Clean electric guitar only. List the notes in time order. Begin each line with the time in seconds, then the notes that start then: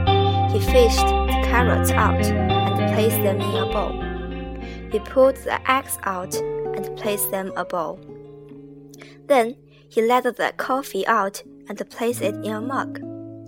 Already playing: F3 C4
0.07 G4
0.68 C4
0.98 G4
1.28 C4
1.59 F3
1.89 C4
2.19 G#3
2.50 G4
2.79 G#3
3.10 C4
3.40 F4
3.55 G4
3.71 C4
4.01 F3
4.31 C4
4.61 A#3
4.92 F4
5.22 A#3
5.52 C4
5.83 F4
6.13 C4
6.43 D#3
6.74 C4
7.04 G#3
7.34 F4
7.64 G#3
7.94 C4
8.24 F4
8.55 C4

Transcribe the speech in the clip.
He fished the carrots out and placed them in a bowl. He pulled the eggs out and placed them a bowl. Then he let the coffee out and placed it in a mug.